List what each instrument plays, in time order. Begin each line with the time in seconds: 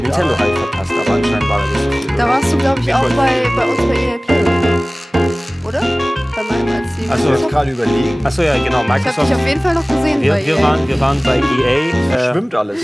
0.05 fingered electric bass F1, high timbale, long guiro
0.23 clean electric guitar C5
0.39 upright piano C4 F4 G#4, clean electric guitar D#5, high conga, high timbale, short guiro
0.56 clean electric guitar C#5, high timbale, short guiro
0.73 fingered electric bass F1, clean electric guitar C5, high conga, high timbale, long guiro
0.89 upright piano C4 F4 G#4, clean electric guitar C5
1.06 fingered electric bass G#1, upright piano C4 F4 G#4, high conga, high timbale, low timbale, short guiro
1.24 clean electric guitar D#5, high conga, high timbale, short guiro
1.41 fingered electric bass C#2, clean electric guitar C#5, high conga, high timbale, long guiro
1.58 clean electric guitar C5
1.74 upright piano C#4 F4 G#4, high conga, high timbale, short guiro
1.92 clean electric guitar A#4, high timbale, short guiro
2.08 fingered electric bass C#2, clean electric guitar G#4, high conga, high timbale, long guiro
2.26 upright piano C#4 F4 G#4, clean electric guitar A#4
2.42 fingered electric bass F2, upright piano C#4 F4 G#4, high conga, high timbale, short guiro
2.60 high timbale, short guiro
2.76 fingered electric bass A#1, high conga, high timbale, long guiro
2.94 clean electric guitar C5, high conga
3.10 upright piano C#4 F4 A#4, high conga, high timbale, short guiro
3.27 clean electric guitar D#5, high timbale, short guiro
3.44 fingered electric bass A#1, clean electric guitar C#5, high conga, high timbale, long guiro
3.61 upright piano C#4 F4 A#4, clean electric guitar C5
3.78 fingered electric bass C#2, upright piano C#4 F4 A#4, high conga, high timbale, low timbale, short guiro
3.94 clean electric guitar C5, high timbale, short guiro
4.28 fingered electric bass F2, upright piano C4 F4 G#4, clean electric guitar G#4 C5 F5, low conga, high timbale, long guiro
4.46 fingered electric bass F2, upright piano C4 F4 G#4, clean electric guitar G#4 C5 F5, low conga, high timbale, long guiro
4.63 fingered electric bass F2, upright piano C4 F4 G#4, clean electric guitar G#4 C5 F5, low conga, high timbale, long guiro
5.14 fingered electric bass F2, upright piano C4 F4 G#4, clean electric guitar G#4 C5 F5, low conga, high timbale, long guiro
5.48 fingered electric bass F1, high conga, long guiro
5.82 upright piano C4 F4 G#4, clean electric guitar F5, high conga, short guiro
5.99 clean electric guitar C#5, short guiro
6.16 fingered electric bass C2, clean electric guitar C5, high conga, long guiro
6.33 clean electric guitar A#4
6.50 fingered electric bass G#1, upright piano C4 F4 G#4, high conga, short guiro
6.67 clean electric guitar G#4, high conga, short guiro
6.84 fingered electric bass F1, long guiro
7.01 high conga
7.17 upright piano C4 F4 G#4, high conga, short guiro
7.35 short guiro
7.52 fingered electric bass C2, high conga, long guiro
7.85 fingered electric bass G#1, upright piano C4 F4 G#4, high conga, short guiro
8.03 short guiro
8.20 fingered electric bass C2, high conga, long guiro
8.53 upright piano C4 E4 G4, clean electric guitar E5, high conga, short guiro
8.71 clean electric guitar C5, short guiro
8.88 fingered electric bass G2, clean electric guitar A#4, high conga, long guiro
9.04 clean electric guitar G#4
9.21 fingered electric bass E2, upright piano C4 E4 G4, high conga, short guiro
9.38 clean electric guitar G4, short guiro
9.55 fingered electric bass C2, high conga, long guiro
9.89 upright piano C4 E4 G4, high conga, short guiro
10.06 short guiro
10.23 fingered electric bass G2, high conga, long guiro
10.57 fingered electric bass E2, upright piano C4 E4 G4, high conga, short guiro
10.74 short guiro
10.91 fingered electric bass C#2, long guiro
11.25 upright piano C#4 F4 G#4, clean electric guitar F5, high conga, short guiro
11.42 clean electric guitar C#5, short guiro
11.58 fingered electric bass G#1, clean electric guitar C5, high conga, long guiro
11.76 clean electric guitar A#4
11.92 fingered electric bass F2, upright piano C#4 F4 G#4, high conga, short guiro
12.10 clean electric guitar G#4, high conga, short guiro